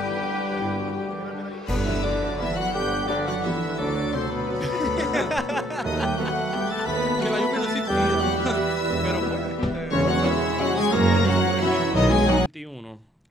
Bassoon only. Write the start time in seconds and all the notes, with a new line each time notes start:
Already playing: D3
1.68 D3
2.03 D3
2.74 D3
3.08 D3
3.79 F#3
4.13 F#3
5.85 A3
6.18 A3
6.87 A3
7.21 A3
7.55 A3
7.88 G3
9.91 G#3
10.24 G#3
10.92 F#3
11.25 F#3
11.95 F#3
12.29 F#3